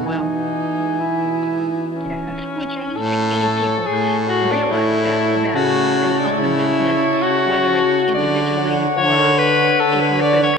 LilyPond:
<<
  \new Staff \with { instrumentName = "Clarinet" } { \time 3/4 \key a \major \tempo 4 = 71 gis''2~ gis''8 r8 | r8 a''4 a''4 a''8 | a''8 a''4 a''4 a''8 | r8 fis''4 fis''4 fis''8 | }
  \new Staff \with { instrumentName = "Alto saxophone" } { \time 3/4 \key a \major dis'4 e'4 r4 | r8 cis''4 cis''4 cis''8 | cis''8 cis''4 cis''4 cis''8 | r8 cis''4 cis''4 cis''8 | }
  \new Staff \with { instrumentName = "Tenor saxophone" } { \time 3/4 \key a \major gis,16 b,16 e16 gis16 e16 b,16 gis,16 b,16 cis'4 | a'4 gis'8 fis'16 d'16 e'4 | fis'8. d'16 e'4 fis'4 | d''8. r16 cis''8 b'8 a'16 b'16 d''16 cis''16 | }
  \new Staff \with { instrumentName = "Baritone saxophone" } { \clef bass \time 3/4 \key a \major e2~ e8 r8 | a,4 a,4 a,4 | cis4 cis4 cis4 | d4 d4 d4 | }
>>